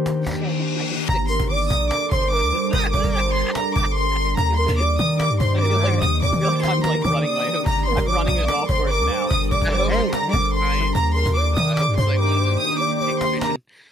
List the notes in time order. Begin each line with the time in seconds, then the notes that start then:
Already playing: D#3 A#3 D4 G4 C5
0.06 cajon slap
0.11 cajon slap
0.16 cajon slap
0.21 cajon slap
0.26 cajon bass, cajon slap, reverse cymbal
1.09 G1 G3 D4 A4 A#4 A#5, cajon bass
1.19 cajon slap
1.29 A#4 C6
1.40 G1, cajon bass
1.50 D5 D6, cajon slap
1.60 cajon slap
1.70 A#1 D#6, cajon bass
1.90 D6, cajon slap
2.01 cajon slap
2.11 G1 C5 C6, cajon bass
2.32 A#4 D6, cajon slap
2.42 D2, cajon slap
2.52 C5, cajon slap
2.58 cajon slap
2.63 cajon slap
2.68 cajon slap
2.73 G1 D#6, cajon bass
2.83 cajon slap
2.93 G1 D5 D6, cajon bass
3.04 G1, cajon bass
3.14 C5 D6, cajon slap
3.35 C6, cajon slap
3.45 cajon slap
3.55 A#5, cajon slap
3.66 cajon slap
3.75 G1 D6, cajon bass
3.86 cajon slap
3.96 C6, cajon slap
4.07 cajon slap
4.17 cajon slap
4.22 cajon slap
4.27 cajon slap
4.32 cajon slap
4.37 D#2 D#3 A#3 G4 A#5, cajon bass
4.48 cajon slap
4.58 A#4 C6, cajon slap
4.68 D#2, cajon bass
4.79 D5 D6
4.89 cajon slap
4.99 D#3 D#6, cajon bass
5.20 D6, cajon slap
5.30 G2
5.40 G2 C5 C6, cajon bass
5.50 cajon slap
5.61 A#4 D6, cajon slap
5.71 cajon slap
5.81 C5, cajon slap
5.86 cajon slap
5.91 cajon slap
5.97 cajon slap
6.02 D#2 D#6, cajon bass
6.12 cajon slap
6.22 D#2 D5 D6, cajon bass
6.33 D#3, cajon bass
6.43 C5 D6
6.53 cajon slap
6.63 C6, cajon slap
6.68 cajon slap
6.79 cajon slap
6.84 A#4 A#5, cajon slap
6.94 cajon slap
7.04 D#3 D5 D6, cajon bass
7.15 cajon slap
7.25 D#6
7.66 G1 G3 A4 A#4 A#5, cajon bass
7.76 cajon slap
7.87 A#4 C6, cajon slap
7.97 G1, cajon bass
8.07 D5 D6, cajon slap
8.18 cajon slap
8.28 A#1 D#6, cajon bass
8.48 D6, cajon slap
8.59 cajon slap
8.69 G1 C5 C6, cajon bass
8.79 cajon slap
8.89 A#4 D6, cajon slap
9.00 D2, cajon slap
9.10 C5, cajon slap
9.15 cajon slap
9.20 cajon slap
9.26 cajon slap
9.31 G1 D#6, cajon bass
9.41 cajon slap
9.51 G1 D5 D6, cajon bass
9.61 G1, cajon bass
9.72 C5 D6, cajon slap
9.92 C6, cajon slap
10.03 cajon slap
10.13 A#5, cajon slap
10.23 cajon slap
10.33 G1 D6, cajon bass
10.44 cajon slap
10.54 C6, cajon slap
10.64 cajon slap
10.74 cajon slap
10.80 cajon slap
10.85 cajon slap
10.90 cajon slap
10.95 D#2 D#3 A#3 D4 G4 A#5, cajon bass
11.05 cajon slap
11.15 A#4 C6, cajon slap
11.26 D#2, cajon bass
11.36 D5 D6
11.46 cajon slap
11.57 D#3 D#6, cajon bass
11.77 D6, cajon slap
11.87 G2, cajon slap
11.98 G2 C5 C6, cajon bass
12.08 cajon slap
12.18 A#4 D6, cajon slap
12.39 C5, cajon slap
12.44 cajon slap
12.49 cajon slap
12.54 cajon slap
12.59 D#6, cajon slap
12.70 cajon slap
12.80 D5 D6, cajon slap
13.00 C5 D6, cajon slap
13.11 cajon slap
13.21 C6, cajon slap
13.36 cajon slap
13.41 A#4 A#5, cajon slap
13.52 cajon slap